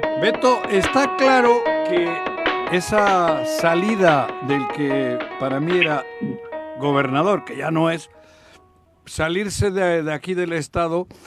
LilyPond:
<<
  \new Staff \with { instrumentName = "Steel-string acoustic guitar" } { \time 4/4 \key ees \phrygian \tempo 4 = 148 ees'8. e'16 ges'8. e'16 ges'4 gis'8 bes'8 | ees'8. e'16 ges'8. e'16 ges'8 gis'4. | ees'8. fes'16 ges'8. fes'16 ges'4 aes'8 bes'8 | ees'8. fes'16 ges'8. fes'16 ges'8 bes'4. |
ees'8. fes'16 ges'8. fes'16 ges'4 aes'8 bes'8 | ees'8. fes'16 ges'8. fes'16 ges'8 aes'4. | }
  \new Staff \with { instrumentName = "808-style bass" } { \clef bass \time 4/4 \key ees \phrygian e,,8. e,,8. e,,4 e,,4 e,,8 | gis,,16. e,,16. e,,8. e,,8. e,16 e,,4 e,,8 | ees,,8. ees,,8 ges,,16 ees,,4 ees,,4 ees,,8~ | ees,,8. ees,,8. ees,,4 ees,,8. des,,16. ees,,16. |
r1 | r1 | }
  \new DrumStaff \with { instrumentName = "Drums" } \drummode { \time 4/4 <hh bd>8 hh16 bd16 hh8 <hh bd>8 <hh sn>8 <hh bd>8 hh8 <hh bd>8 | hh8 hh16 bd16 hh8 <hh bd>8 <ss sn>8 <hh bd>16 hh16 hh16 ss16 <hh hho bd sn>16 hh16 | <hh bd>8 hh16 bd16 hh8 <hh bd>8 <hh sn>8 <hh bd>8 hh8 <hh bd>8 | hh8 hh16 <bd sn>16 hh8 <hh bd>8 sn8 <hh bd>8 \tuplet 3/2 { hh16 r16 r16 hh16 hh16 hh16 } |
r4 r4 r4 r4 | r4 r4 r4 r4 | }
>>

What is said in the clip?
Beto, está claro que esa salida del que para mí era gobernador, que ya no es, salirse de, de aquí del Estado,